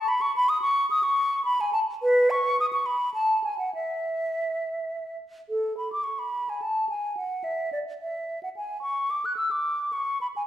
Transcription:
0.08 0.23 B5 medium
0.21 0.34 C#6 medium
0.36 0.50 B5 loud
0.49 0.61 D#6 medium
0.62 0.89 C#6 medium
0.91 1.05 D#6 medium
1.03 1.44 C#6 medium
1.45 1.62 B5 medium
1.61 1.72 G#5 medium
1.73 1.79 A5 medium
2.03 2.32 B4 medium
2.30 2.59 C#6 medium
2.60 2.66 D#6 medium
2.73 2.87 C#6 medium
2.86 3.14 B5 medium
3.14 3.43 A5 medium
3.44 3.58 G#5 medium
3.59 3.73 F#5 medium
3.75 5.18 E5 medium
5.50 5.77 A4 medium
5.77 5.91 B5 soft
5.93 6.05 D6 medium
6.04 6.20 C#6 soft
6.19 6.51 B5 medium
6.49 6.63 G#5 soft
6.62 6.89 A5 medium
6.89 7.16 G#5 soft
7.17 7.45 F#5 medium
7.44 7.72 E5 medium
7.73 7.79 D5 soft
8.00 8.41 E5 medium
8.43 8.49 F#5 medium
8.57 8.81 G#5 medium
8.82 9.12 C#6 medium
9.10 9.27 D6 medium
9.25 9.36 F#6 medium
9.37 9.53 E6 medium
9.51 9.94 D6 medium
9.93 10.21 C#6 medium
10.21 10.27 B5 medium
10.36 10.42 G#5 medium

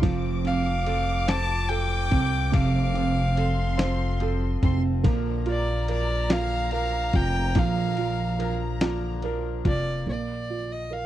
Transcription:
0.02 2.08 F1 loud
0.02 2.49 F3 medium
0.02 0.45 F3 medium
0.02 0.45 C4 medium
0.02 0.46 F4 medium
0.02 0.44 A4 medium
0.02 3.34 D6 loud
0.02 kick loud
0.02 ride medium
0.44 2.08 C4 medium
0.44 0.87 C4 soft
0.44 0.87 F4 soft
0.44 0.87 A4 medium
0.44 1.30 F5 medium
0.44 ride soft
0.86 1.29 F3 medium
0.86 1.28 C4 medium
0.86 1.27 F4 medium
0.86 1.68 A4 medium
0.86 1.27 A4 medium
0.86 ride soft
1.27 1.69 F3 medium
1.27 1.70 C4 medium
1.27 1.70 F4 medium
1.27 1.70 A4 medium
1.27 2.91 C5 medium
1.27 1.71 A5 loud
1.27 snare loud
1.27 ride medium
1.69 2.12 F3 medium
1.69 2.13 C4 medium
1.69 2.11 F4 medium
1.69 3.33 A4 medium
1.69 2.10 A4 medium
1.69 2.56 G5 loud
1.69 ride soft
2.11 2.51 C2 medium
2.11 2.92 C4 medium
2.11 2.52 C4 soft
2.11 2.53 F4 soft
2.11 2.53 A4 medium
2.11 kick medium
2.11 ride soft
2.52 4.59 F1 loud
2.52 5.00 C3 medium
2.52 2.95 F3 medium
2.52 2.96 C4 medium
2.52 2.95 F4 medium
2.52 2.94 A4 medium
2.52 4.21 F5 medium
2.52 kick loud
2.52 ride medium
2.94 4.58 C4 medium
2.94 3.37 F4 soft
2.94 3.37 A4 soft
2.94 ride soft
2.98 3.36 C4 soft
3.36 3.79 F3 medium
3.36 3.78 C4 medium
3.36 3.77 F4 medium
3.36 4.20 A4 medium
3.36 3.76 A4 medium
3.36 4.60 C6 loud
3.36 ride soft
3.78 4.19 F3 medium
3.78 4.20 C4 medium
3.78 4.21 F4 medium
3.78 4.20 A4 medium
3.78 5.00 C5 medium
3.78 snare loud
3.78 ride medium
4.20 4.63 F3 medium
4.20 4.63 C4 medium
4.20 4.63 F4 medium
4.20 5.02 A4 medium
4.20 4.62 A4 medium
4.20 ride soft
4.62 5.02 F1 medium
4.62 5.03 C4 medium
4.62 5.05 C4 soft
4.62 5.05 F4 medium
4.62 5.05 A4 medium
4.62 4.81 C6 medium
4.62 kick medium
4.62 ride soft
5.03 7.10 A#1 loud
5.03 5.46 A#2 medium
5.03 5.47 D3 medium
5.03 5.47 F3 medium
5.03 7.51 A#3 medium
5.03 5.47 A#3 medium
5.03 5.47 D4 medium
5.03 5.46 A#4 loud
5.03 8.36 A#5 loud
5.03 kick loud
5.03 ride medium
5.46 5.88 F3 soft
5.46 5.89 A#3 soft
5.46 5.89 D4 medium
5.46 6.28 F4 medium
5.46 5.89 A#4 medium
5.46 5.87 D5 medium
5.46 ride soft
5.88 6.30 F3 medium
5.88 6.31 A#3 medium
5.88 6.30 D4 medium
5.88 6.71 A#4 medium
5.88 6.30 A#4 medium
5.88 6.34 D5 medium
5.88 ride soft
6.29 6.73 D3 medium
6.29 6.71 F3 medium
6.29 6.72 A#3 medium
6.29 6.72 D4 medium
6.29 7.12 F4 medium
6.29 6.73 A#4 medium
6.29 6.72 F5 medium
6.29 snare loud
6.29 ride medium
6.33 6.74 A#2 medium
6.71 7.14 F3 medium
6.71 7.14 A#3 medium
6.71 7.14 D4 medium
6.71 8.35 A#4 medium
6.71 7.12 A#4 medium
6.71 7.17 F5 medium
6.71 ride soft
7.13 7.53 F1 medium
7.13 7.55 F3 soft
7.13 7.55 A#3 soft
7.13 7.55 D4 medium
7.13 7.96 F4 medium
7.13 7.56 A#4 medium
7.13 7.60 G5 medium
7.13 kick medium
7.13 ride soft
7.55 9.61 A#1 loud
7.55 7.97 A#2 medium
7.55 7.97 D3 medium
7.55 7.98 F3 medium
7.55 10.03 F3 medium
7.55 7.98 A#3 medium
7.55 7.97 D4 medium
7.55 7.96 A#4 medium
7.55 8.51 F5 loud
7.55 kick loud
7.55 ride medium
7.97 8.38 F3 soft
7.97 8.39 A#3 soft
7.97 8.40 D4 soft
7.97 8.79 F4 medium
7.97 8.39 A#4 medium
7.97 ride soft
8.39 8.81 F3 medium
8.39 8.81 A#3 medium
8.39 8.81 D4 medium
8.39 9.22 A#4 medium
8.39 8.80 A#4 medium
8.39 9.62 A#5 medium
8.39 ride soft
8.81 9.24 A#2 medium
8.81 9.24 D3 medium
8.81 9.22 F3 medium
8.81 9.23 A#3 medium
8.81 9.23 D4 medium
8.81 9.63 F4 medium
8.81 9.23 A#4 medium
8.81 snare loud
8.81 ride medium
9.22 9.65 F3 medium
9.22 9.66 A#3 medium
9.22 9.65 D4 medium
9.22 10.05 A#4 medium
9.22 9.64 A#4 medium
9.22 ride soft
9.65 10.05 F1 medium
9.65 10.08 F3 soft
9.65 10.08 A#3 medium
9.65 10.07 D4 medium
9.65 10.06 F4 medium
9.65 10.07 A#4 medium
9.65 10.05 D5 medium
9.65 kick medium
9.65 ride soft
10.06 11.05 A#1 medium
10.06 11.05 A#3 soft
10.06 10.73 D5 medium
10.50 11.05 F4 soft
10.72 10.95 D#5 medium
10.91 11.05 A#4 soft
10.91 11.05 F5 medium

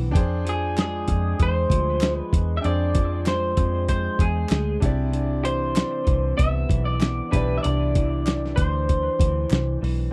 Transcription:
0.00 0.15 B1 medium
0.00 0.21 E3 medium
0.00 0.21 B3 medium
0.00 0.14 D4 medium
0.11 1.04 F2 loud
0.11 2.59 D4 medium
0.11 2.64 D4 medium
0.11 2.60 G#4 medium
0.11 2.60 G5 medium
0.11 kick loud
0.16 2.61 C5 medium
0.16 closed hi-hat medium
0.45 1.08 F3 medium
0.45 closed hi-hat medium
0.49 0.80 G#4 medium
0.77 1.38 G#3 medium
0.77 1.37 G#4 medium
0.77 snare medium
0.77 clap medium
0.77 closed hi-hat medium
1.08 1.33 F2 medium
1.08 kick medium
1.08 closed hi-hat medium
1.39 1.65 E2 loud
1.39 2.00 G#3 medium
1.39 2.17 C5 loud
1.39 kick medium
1.39 closed hi-hat medium
1.70 2.20 D2 medium
1.70 2.33 F3 medium
1.70 kick medium
1.70 closed hi-hat medium
2.01 3.25 G#3 medium
2.01 snare loud
2.01 clap medium
2.01 closed hi-hat loud
2.17 2.55 B4 loud
2.33 2.58 E2 medium
2.33 kick loud
2.33 closed hi-hat medium
2.57 4.77 D4 medium
2.57 2.64 E5 medium
2.62 3.54 F2 loud
2.62 5.13 D4 medium
2.62 4.79 G#4 medium
2.62 4.79 C5 medium
2.62 3.28 D5 medium
2.62 4.78 G5 medium
2.62 closed hi-hat medium
2.95 3.55 F3 medium
2.95 kick loud
2.95 closed hi-hat medium
3.26 3.87 G#3 medium
3.26 3.88 C5 medium
3.26 snare medium
3.26 clap medium
3.26 closed hi-hat medium
3.57 4.08 F2 loud
3.57 4.20 F3 medium
3.57 kick loud
3.57 closed hi-hat medium
3.88 4.51 G#3 medium
3.88 4.21 C5 loud
3.88 kick medium
3.88 closed hi-hat medium
4.19 4.44 E2 medium
4.19 4.79 G#4 medium
4.19 kick medium
4.19 closed hi-hat medium
4.49 4.76 D2 medium
4.49 4.90 G#3 medium
4.49 snare loud
4.49 clap medium
4.49 closed hi-hat medium
4.80 5.82 C2 medium
4.80 5.11 C3 medium
4.80 7.27 D4 medium
4.80 7.28 E4 medium
4.80 7.29 G4 medium
4.80 kick loud
4.80 closed hi-hat medium
4.85 7.30 D5 medium
5.12 7.63 C3 medium
5.12 7.63 D4 medium
5.12 closed hi-hat medium
5.44 6.03 E3 medium
5.44 6.35 C5 loud
5.44 closed hi-hat medium
5.76 snare loud
5.76 clap medium
5.76 closed hi-hat medium
6.05 6.32 C2 loud
6.05 6.67 E3 medium
6.05 kick medium
6.05 closed hi-hat medium
6.37 6.64 C2 loud
6.37 6.99 B3 medium
6.37 6.85 E5 loud
6.37 kick medium
6.37 closed hi-hat medium
6.69 7.20 B1 medium
6.69 7.30 E3 medium
6.69 kick medium
6.69 closed hi-hat medium
6.85 7.33 D5 loud
7.00 8.26 B3 medium
7.00 snare loud
7.00 clap medium
7.00 closed hi-hat medium
7.31 7.58 B1 medium
7.31 7.94 E3 medium
7.31 9.78 D4 medium
7.31 9.78 E4 medium
7.31 9.79 G4 medium
7.31 7.55 B4 medium
7.31 kick medium
7.31 closed hi-hat medium
7.36 9.80 D5 medium
7.58 7.62 E5 medium
7.63 8.54 C2 loud
7.63 10.12 D4 medium
7.63 8.55 D5 medium
7.63 closed hi-hat loud
7.95 8.56 E3 medium
7.95 kick medium
7.95 closed hi-hat medium
8.27 snare medium
8.27 clap medium
8.27 closed hi-hat medium
8.46 snare soft
8.56 9.08 D2 medium
8.56 9.19 E3 medium
8.56 9.78 C5 medium
8.56 kick medium
8.56 closed hi-hat medium
8.89 kick medium
8.89 closed hi-hat medium
9.19 9.44 D2 medium
9.19 9.81 E3 medium
9.19 kick medium
9.19 closed hi-hat medium
9.50 9.76 C2 medium
9.50 snare loud
9.50 clap medium
9.50 closed hi-hat medium
9.82 10.08 B1 medium
9.82 10.12 E3 medium
9.82 open hi-hat medium

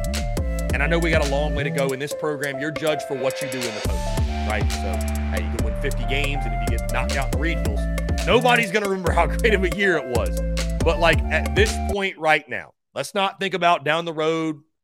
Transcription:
0.00 0.34 D5 medium
0.00 0.14 E5 medium
0.04 0.22 D2 loud
0.04 closed hi-hat medium
0.15 0.36 F5 medium
0.15 clap loud
0.15 closed hi-hat medium
0.21 0.36 D1 loud
0.37 0.68 A1 loud
0.37 0.58 C5 loud
0.37 0.78 E5 loud
0.37 kick loud
0.37 closed hi-hat medium
0.59 0.79 D5 medium
0.59 closed hi-hat medium
0.70 1.11 A1 loud
0.70 kick medium
0.70 closed hi-hat medium
0.81 2.07 D5 loud
0.81 1.11 E5 medium
1.02 closed hi-hat medium
1.13 1.58 A1 loud
1.13 1.23 F5 medium
1.13 kick loud
1.24 1.44 E5 medium
1.24 clap loud
1.46 2.07 D5 medium
1.57 1.88 E3 loud
1.78 closed hi-hat medium
1.89 closed hi-hat medium
2.11 2.52 C5 medium
2.11 closed hi-hat medium
2.44 closed hi-hat medium
2.54 2.85 E5 medium
2.76 3.59 C5 medium
2.76 cross-stick loud
2.87 2.97 F5 medium
2.87 closed hi-hat medium
2.98 3.18 E5 medium
2.98 reverse cymbal medium
3.20 3.40 C5 medium
3.30 closed hi-hat medium
3.41 3.82 C5 medium
3.41 closed hi-hat medium
3.52 closed hi-hat medium
3.63 3.84 E5 medium
3.63 clap loud
3.63 closed hi-hat medium
3.84 4.16 D1 loud
3.84 4.05 D5 loud
3.84 4.26 A5 loud
3.84 kick loud
3.84 closed hi-hat medium
3.84 crash loud
3.84 downlifter medium
4.06 4.27 E5 medium
4.17 4.59 D2 loud
4.17 kick loud
4.17 closed hi-hat medium
4.28 4.59 F5 medium
4.28 5.55 G5 medium
4.50 cross-stick loud
4.50 closed hi-hat medium
4.61 5.55 D2 loud
4.61 4.71 G5 medium
4.61 kick loud
4.72 4.92 F5 medium
4.72 clap loud
4.72 closed hi-hat medium
4.93 5.55 E5 medium
4.93 closed hi-hat soft
5.01 closed hi-hat medium
5.08 closed hi-hat medium
5.15 closed hi-hat medium
5.37 cross-stick medium
5.37 closed hi-hat medium
5.59 6.36 D1 loud
5.59 6.00 D5 loud
5.59 kick loud
5.59 closed hi-hat medium
5.91 closed hi-hat medium
6.03 6.33 F5 medium
6.24 6.85 F5 medium
6.24 cross-stick loud
6.24 closed hi-hat medium
6.35 6.66 F1 loud
6.35 6.45 G5 medium
6.46 6.66 F5 medium
6.67 7.02 D1 loud
6.67 6.88 D5 medium
6.67 kick medium
6.67 closed hi-hat medium
6.78 closed hi-hat medium
6.89 7.30 D5 medium
6.89 7.10 E5 medium
6.89 closed hi-hat medium
7.00 7.18 D2 loud
7.11 7.32 F5 medium
7.11 cross-stick medium
7.11 clap loud
7.16 7.32 D1 loud
7.22 closed hi-hat medium
7.33 7.64 A1 loud
7.33 7.53 C5 loud
7.33 7.74 E5 loud
7.33 kick loud
7.33 closed hi-hat medium
7.54 7.75 D5 medium
7.65 8.07 A1 loud
7.65 kick medium
7.65 closed hi-hat medium
7.76 9.03 D5 loud
7.76 8.07 E5 medium
7.98 cross-stick loud
7.98 closed hi-hat medium
8.09 8.32 A1 loud
8.09 8.19 F5 medium
8.09 kick loud
8.20 8.40 E5 loud
8.20 clap loud
8.20 closed hi-hat medium
8.30 8.61 E3 loud
8.41 9.03 D5 medium
8.41 closed hi-hat soft
8.49 closed hi-hat medium
8.56 closed hi-hat medium
8.63 closed hi-hat medium
8.85 cross-stick medium
8.85 closed hi-hat medium
9.06 9.51 A1 loud
9.06 9.47 C5 medium
9.06 kick loud
9.06 closed hi-hat medium
9.39 closed hi-hat medium
9.50 9.62 C2 loud
9.50 9.80 E5 medium
9.61 9.71 A1 loud
9.72 10.55 C5 medium
9.72 cross-stick loud
9.72 closed hi-hat medium
9.83 9.93 F5 medium
9.94 10.14 E5 medium
10.15 10.78 A1 loud
10.15 10.36 C5 medium
10.15 kick loud
10.15 closed hi-hat medium
10.26 closed hi-hat medium
10.37 10.78 C5 medium
10.37 closed hi-hat medium
10.59 10.79 E5 medium
10.59 cross-stick medium
10.59 clap loud
10.70 closed hi-hat soft
10.80 11.12 D1 loud
10.80 11.01 D5 loud
10.80 11.21 A5 loud
10.80 kick loud
10.80 closed hi-hat medium
11.02 11.22 E5 medium
11.13 11.55 D2 loud
11.13 kick loud
11.13 closed hi-hat medium
11.24 11.55 F5 medium
11.24 11.93 G5 medium
11.46 cross-stick loud
11.46 closed hi-hat medium
11.56 11.93 D2 loud
11.56 11.67 G5 medium
11.56 kick loud
11.67 11.88 F5 medium
11.67 clap loud
11.67 closed hi-hat medium
11.89 11.93 E5 medium
11.89 closed hi-hat soft

